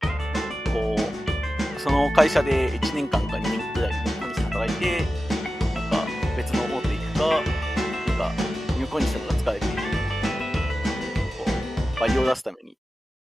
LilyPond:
<<
  \new Staff \with { instrumentName = "Clean electric guitar" } { \time 4/4 \key d \mixolydian \tempo 4 = 194 <c'' f''>8 <a' d''>8 <a' c''>8 d''2 r8 | d''8 c''4 a'8 a'4 a'4 | a'8 r8 b''8 r8 b''8 a''8 b''8 a''8 | fis''8 a''8 fis''8 e''8 fis''8 e''8 d''8 d''8 |
r4. fis''4 e''8 d''8 b'8 | a'8 fis'8 a'2 r8 <a' d''>8 | <a' d''>8 <a' d''>8 <c'' e''>8 <c'' e''>8 <c'' e''>8 d''4.~ | d''8 r2. <a' d''>8 |
<a' d''>8 <a' d''>8 <b' e''>8 <b' e''>8 <b' e''>8 b'4.~ | b'8 r4. \tuplet 3/2 { r4 d''8 g'8 d''8 d''8 } | }
  \new Staff \with { instrumentName = "Steel-string acoustic guitar" } { \time 4/4 \key d \mixolydian << { r4 <d a d' fis'>8 <d' fis'>8 r4 <d a d' fis'>8 <d' fis'>8 | r4 <d a d' fis'>8 <d' fis'>8 r4 <d a d' fis'>8 <d' fis'>8 | r4 <d a d' fis'>8 <d' fis'>8 r4 <d a d' fis'>8 <d' fis'>8 | r4 <d a d' fis'>8 <d' fis'>8 r4 <d a d' fis'>8 <d' fis'>8 |
r4 <d a d' fis'>8 <d' fis'>8 r4 <d a d' fis'>8 <d' fis'>8 | r4 <d a d' fis'>8 <d' fis'>8 r4 <d a d' fis'>8 <d' fis'>8 | r4 <d a d' fis'>8 <d' fis'>8 r4 <d a d' fis'>8 <d' fis'>8 | r4 <d a d' fis'>8 <d' fis'>8 r4 <d a d' fis'>4 |
r4 <d g b g'>8 <b g'>8 r4 <d g b g'>8 <b g'>8 | r4 <d g b g'>8 <b g'>8 r4 <d g b g'>8 <b g'>8 | } \\ { d2 a,2 | d2 a,2 | d2 a,2 | d2 a,2 |
d2 a,2 | d2 a,2 | d2 a,2 | d2 a,2 |
g,2 d2 | g,2 d2 | } >> }
  \new Staff \with { instrumentName = "Upright bass" } { \clef bass \time 4/4 \key d \mixolydian d,4. r8 a,,4. r8 | d,4. r8 a,,4. r8 | d,4. r8 a,,4. r8 | d,4. r8 a,,4. r8 |
d,4. r8 a,,4. r8 | d,4. r8 a,,4. r8 | d,4. r8 a,,4. r8 | d,8 r8 c,8 r8 b,,8 r8 a,,8 r8 |
g,,4. r8 d,4. r8 | g,,8 r8 a,,8 r8 b,,8 r8 c,8 r8 | }
  \new DrumStaff \with { instrumentName = "Drums" } \drummode { \time 4/4 <hh bd>8 hh8 <hh sn>8 hh8 <hh bd sn>8 hh8 <hh sn>8 <hh sn>8 | <hh bd>8 hh8 <hh sn>8 hh8 <hh bd>8 hh8 <hh sn>8 <hh bd>8 | <hh bd>8 <hh sn>8 <hh sn>8 hh8 <hh bd>8 hh8 <hh sn>8 hh8 | <hh bd>8 <hh sn>8 <hh sn>8 hh8 <hh bd>8 hh8 <hh sn>8 <hh bd>8 |
<bd cymr>8 cymr8 <cymr sn>8 cymr8 <bd cymr>8 cymr8 <cymr sn>8 <cymr sn>8 | <bd cymr>8 cymr8 <cymr sn>8 cymr8 <bd cymr>8 cymr8 <bd cymr sn>8 cymr8 | <bd cymr>8 cymr8 <cymr sn>8 cymr8 <bd cymr>8 cymr8 <cymr sn>8 <cymr sn>8 | <bd cymr>8 cymr8 <cymr sn>8 cymr8 <bd cymr>8 cymr8 <bd cymr sn>8 <cymr sn>8 |
<bd cymr>8 cymr8 <cymr sn>8 cymr8 <bd cymr>8 cymr8 <cymr sn>8 <cymr sn>8 | <bd cymr>8 cymr8 <cymr sn>8 cymr8 <bd cymr>8 cymr8 <bd cymr sn>8 <cymr sn>8 | }
>>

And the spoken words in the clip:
こ う、その会社で1年間か2年ぐらい横に来て働いて、なんか別の大手行くか、なんか横に来たのが疲れて、こう、バリを出すために、